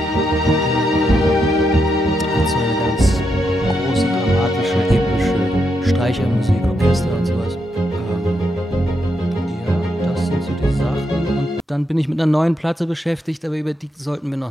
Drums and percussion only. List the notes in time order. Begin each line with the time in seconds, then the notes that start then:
1.10 taiko
3.01 taiko
4.90 taiko
6.33 taiko mid
6.49 taiko low-mid
6.64 taiko low
6.81 taiko
10.63 taiko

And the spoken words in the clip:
Der ähm, hat so eine ganz große, dramatische, epische Streichermusik, Orchester und sowas. Ähm, ja, das sind so die Sachen. Und dann bin ich mit einer neuen Platte beschäftigt, aber über die sollten wir noch